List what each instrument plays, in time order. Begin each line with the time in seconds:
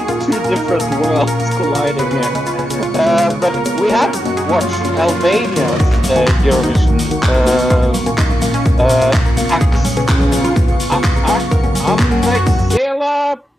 Already playing: ambient pad A#3, analog synth lead G#4, synth texture C#6
0.08 synth stab A#2 C#4 F4 A#4 F5, ambient pad A#2 C#4 F4, synth pluck F4, closed hi-hat, shaker
0.20 synth stab A#2 C#4 F4 A#4 F5, synth pluck A#3, closed hi-hat, shaker
0.32 synth pluck A#3, analog synth lead A#4, closed hi-hat, shaker
0.44 synth stab A#2 C#4 F4 A#4 G#5, synth pluck A#3, closed hi-hat, shaker
0.56 synth pluck D#4, closed hi-hat, shaker
0.68 synth stab A#2 C#4 F4 A#4 F5, synth pluck A#3, closed hi-hat, shaker
0.80 synth stab A#2 C#4 F4 A#4 F5, synth pluck A#3, analog synth lead G#4, closed hi-hat, shaker
0.92 synth pluck C#4, closed hi-hat, shaker
1.04 synth stab A#2 C#4 F4 A#4 F5, closed hi-hat, shaker
1.16 synth stab A#2 C#4 F4 A#4 F5, closed hi-hat, shaker
1.27 analog synth lead A#4, closed hi-hat, shaker
1.40 synth stab A#2 C#4 F4 A#4 F5, closed hi-hat, shaker
1.51 closed hi-hat, shaker
1.63 synth stab A#2 C#4 F4 A#4 A#5, closed hi-hat, shaker
1.75 synth stab C#3 C#4 F4 A#4 F5, closed hi-hat, shaker
1.87 closed hi-hat, shaker
1.99 synth stab C#3 B3 F4 G#4 C#5, ambient pad C#3 G#3 B3, synth pluck G#4, analog synth lead B4, closed hi-hat, riser, shaker
2.11 synth stab C#3 B3 F4 G#4 C#5, synth pluck C#4, closed hi-hat, shaker
2.23 synth pluck C#4, closed hi-hat, shaker
2.35 synth stab C#3 B3 F4 G#4 D#5, synth pluck C#4, closed hi-hat, shaker
2.46 synth pluck F4, closed hi-hat, shaker
2.59 synth stab C#3 B3 F4 G#4 C#5, synth pluck C#4, closed hi-hat, shaker
2.70 synth stab C#3 B3 F4 G#4 C#5, synth pluck C#4, closed hi-hat, shaker
2.83 synth pluck F4, closed hi-hat, shaker
2.94 synth stab C#3 B3 F4 G#4 C#5, closed hi-hat, shaker
3.06 synth stab C#3 B3 F4 G#4 C#5, closed hi-hat, shaker
3.18 closed hi-hat, shaker
3.30 synth stab C#3 B3 F4 G#4 C#5, closed hi-hat, shaker
3.42 analog synth lead A#4, closed hi-hat, shaker
3.54 synth stab C#3 B3 F4 G#4 F5, closed hi-hat, shaker
3.65 synth stab B3 F4 G#4 C#5, closed hi-hat, shaker
3.78 closed hi-hat, shaker
3.89 ambient pad F#2 F#3 A#3 C#4, synth stab A#3 C#4 F#4 C#5, synth pluck A#4, closed hi-hat, shaker
4.02 synth stab A#3 C#4 F#4 C#5, synth pluck C#4, closed hi-hat, shaker
4.13 synth pluck C#4, analog synth lead F#4, closed hi-hat, shaker
4.25 synth stab A#3 C#4 F#4 D#5, synth pluck C#4, closed hi-hat, shaker
4.37 synth pluck G#4, closed hi-hat, shaker
4.49 synth stab A#3 C#4 F#4 C#5, synth pluck C#4, closed hi-hat, shaker
4.61 synth stab A#3 C#4 F#4 C#5, synth pluck C#4, analog synth lead F4, closed hi-hat, shaker
4.73 synth pluck F4, closed hi-hat, shaker
4.84 synth stab A#3 C#4 F#4 C#5, closed hi-hat, shaker
4.97 synth stab A#3 C#4 F#4 C#5, closed hi-hat, shaker
5.08 synth stab A#3 C#4 F#4 C#5, analog synth lead F4, closed hi-hat, shaker
5.21 closed hi-hat, shaker
5.32 synth stab A#3 C#4 F#4 C#5, closed hi-hat, shaker
5.44 synth stab A#3 C#4 F#4 C#5, closed hi-hat, shaker
5.56 synth stab D#3 A#3 C#4 F#4 A#4, closed hi-hat, shaker
5.68 synth stab D#3 A#3 C#4 F#4 C#5, closed hi-hat, shaker
5.80 ambient pad D#2 D#3 A#3 F#4, synth stab D#3 D#4 F#4 A#4 F#5, synth pluck F#4, synth texture C#6, kick, closed hi-hat, shaker
5.92 synth stab D#3 D#4 F#4 A#4 F#5, synth pluck A#3, clap, closed hi-hat, high conga, shaker
6.03 synth pluck A#3, open hi-hat, low conga, shaker
6.16 synth stab D#3 D#4 F#4 A#4 G#5, synth pluck A#3, closed hi-hat, shaker
6.28 synth pluck F4, kick, clap, closed hi-hat, shaker
6.39 synth stab D#3 D#4 F#4 A#4 F#5, synth pluck A#3, closed hi-hat, high conga, low conga, shaker
6.51 synth stab D#3 D#4 F#4 A#4 F#5, synth pluck A#3, open hi-hat, low conga, shaker
6.63 synth pluck D#4, closed hi-hat, shaker
6.75 synth stab D#3 D#4 F#4 A#4 F#5, kick, closed hi-hat, high conga, shaker
6.87 synth stab D#3 D#4 F#4 A#4 F#5, closed hi-hat, shaker
6.99 open hi-hat, shaker
7.11 synth stab D#3 D#4 F#4 A#4 F#5, closed hi-hat, high conga, shaker
7.23 kick, clap, closed hi-hat, shaker
7.35 synth stab D#3 D#4 F#4 A#4 A#5, closed hi-hat, shaker
7.46 synth stab D#4 F#4 A#4 F#5, open hi-hat, high conga, shaker
7.59 open hi-hat, shaker
7.70 synth stab A#2 C#4 F4 A#4 F5, ambient pad A#2 A#3 C#4 F4, synth pluck F4, kick, closed hi-hat, shaker
7.82 synth stab A#2 C#4 F4 A#4 F5, synth pluck A#3, closed hi-hat, high conga, shaker
7.94 synth pluck A#3, open hi-hat, low conga, shaker
8.06 synth stab A#2 C#4 F4 A#4 G#5, synth pluck A#3, closed hi-hat, shaker
8.18 synth pluck D#4, kick, clap, closed hi-hat, shaker
8.29 synth stab A#2 C#4 F4 A#4 F5, synth pluck A#3, closed hi-hat, high conga, low conga, shaker
8.42 synth stab A#2 C#4 F4 A#4 F5, synth pluck A#3, open hi-hat, low conga, shaker
8.54 synth pluck C#4, closed hi-hat, shaker
8.65 synth stab A#2 C#4 F4 A#4 F5, kick, closed hi-hat, high conga, shaker
8.78 synth stab A#2 C#4 F4 A#4 F5, closed hi-hat, shaker
8.89 open hi-hat, shaker
9.02 synth stab A#2 C#4 F4 A#4 F5, closed hi-hat, high conga, shaker
9.13 kick, clap, closed hi-hat, shaker
9.25 synth stab A#2 C#4 F4 A#4 A#5, closed hi-hat, shaker
9.37 synth stab C#3 C#4 F4 A#4 F5, open hi-hat, high conga, shaker
9.49 closed hi-hat, shaker
9.61 synth stab C#3 C#4 G#4 B4 F5, ambient pad C#3 G#3 B3 F4, synth pluck G#4, kick, closed hi-hat, shaker
9.73 synth stab C#3 C#4 G#4 B4 F5, synth pluck C#4, clap, closed hi-hat, high conga, shaker
9.84 synth pluck C#4, open hi-hat, low conga, shaker
9.97 synth stab C#3 C#4 G#4 B4 G#5, synth pluck C#4, closed hi-hat, shaker
10.08 synth pluck F4, kick, clap, closed hi-hat, shaker
10.20 synth stab C#3 C#4 G#4 B4 F5, synth pluck C#4, closed hi-hat, high conga, low conga, shaker
10.32 synth stab C#3 C#4 G#4 B4 F5, synth pluck C#4, open hi-hat, low conga, shaker
10.44 synth pluck F4, closed hi-hat, shaker
10.56 synth stab C#3 C#4 G#4 B4 F5, kick, closed hi-hat, high conga, shaker
10.68 synth stab C#3 C#4 G#4 B4 F5, closed hi-hat, shaker
10.80 open hi-hat, shaker
10.92 synth stab C#3 C#4 G#4 B4 F5, closed hi-hat, high conga, shaker
11.04 kick, clap, closed hi-hat, shaker
11.16 synth stab C#3 C#4 G#4 B4 A#5, closed hi-hat, shaker
11.27 synth stab F#3 C#4 G#4 B4 F5, open hi-hat, high conga, shaker
11.40 open hi-hat, shaker
11.51 ambient pad F#2 A#3 F#4, synth stab F#3 C#4 F#4 A#4 F#5, synth pluck A#4, kick, closed hi-hat, shaker
11.63 synth stab F#3 C#4 F#4 A#4 F#5, synth pluck C#4, closed hi-hat, high conga, shaker
11.75 synth pluck C#4, open hi-hat, low conga, shaker
11.87 synth stab F#3 C#4 F#4 A#4 G#5, synth pluck C#4, closed hi-hat, shaker
11.99 synth pluck G#4, kick, clap, closed hi-hat, shaker
12.11 synth stab F#3 C#4 F#4 A#4 F#5, synth pluck C#4, closed hi-hat, high conga, low conga, shaker
12.23 synth stab F#3 C#4 F#4 A#4 F#5, synth pluck C#4, open hi-hat, low conga, shaker
12.34 synth pluck F#4, closed hi-hat, shaker
12.47 synth stab F#3 C#4 F#4 A#4 F#5, kick, closed hi-hat, high conga, shaker
12.59 synth stab F#3 C#4 F#4 A#4 F#5, closed hi-hat, shaker
12.70 synth stab F#3 C#4 F#4 A#4 F#5, open hi-hat, shaker